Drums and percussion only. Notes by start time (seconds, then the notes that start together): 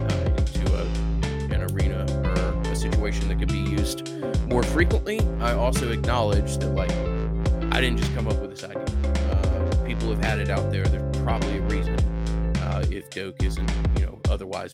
0.10 snare, closed hi-hat
0.26 kick
0.38 kick, cross-stick, closed hi-hat
0.47 closed hi-hat
0.55 closed hi-hat
0.66 kick, closed hi-hat, crash
0.95 closed hi-hat
1.23 snare, closed hi-hat
1.40 closed hi-hat
1.51 kick
1.79 kick, closed hi-hat
2.08 closed hi-hat
2.36 snare, closed hi-hat
2.64 closed hi-hat
2.93 kick, closed hi-hat
3.21 closed hi-hat
3.49 closed hi-hat
3.66 cross-stick, closed hi-hat
3.77 kick, closed hi-hat
4.06 closed hi-hat
4.34 kick, closed hi-hat
4.51 cross-stick
4.63 snare, closed hi-hat
4.79 kick
4.91 kick, closed hi-hat
5.19 kick, closed hi-hat
5.48 closed hi-hat
5.76 snare, closed hi-hat
5.93 closed hi-hat
6.04 kick, closed hi-hat
6.32 kick, closed hi-hat
6.61 closed hi-hat
6.89 snare, closed hi-hat
7.46 kick, closed hi-hat
7.74 closed hi-hat
8.02 snare, closed hi-hat
8.19 cross-stick, closed hi-hat
8.30 kick, closed hi-hat
8.59 closed hi-hat
8.87 kick, closed hi-hat
9.04 cross-stick, closed hi-hat
9.15 snare, closed hi-hat
9.32 kick
9.44 kick, cross-stick, closed hi-hat
9.72 kick, closed hi-hat
10.00 closed hi-hat
10.23 snare
10.29 closed hi-hat
10.46 closed hi-hat
10.57 closed hi-hat
10.85 kick, closed hi-hat
11.14 closed hi-hat
11.42 snare, closed hi-hat
11.70 closed hi-hat
11.98 kick, closed hi-hat
12.27 closed hi-hat
12.55 snare, closed hi-hat
12.72 cross-stick, closed hi-hat
12.83 kick, closed hi-hat
13.12 closed hi-hat
13.40 kick, closed hi-hat
13.57 cross-stick
13.68 snare, closed hi-hat
13.85 kick
13.96 kick, cross-stick, closed hi-hat
14.25 kick, closed hi-hat
14.53 closed hi-hat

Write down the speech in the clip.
uh, into a, an arena or a situation that could be used more frequently. I also acknowledge that like I didn't just come up with this idea. Uh, people have had it out there. There's probably a reason uh, if Doak isn't, you know, otherwise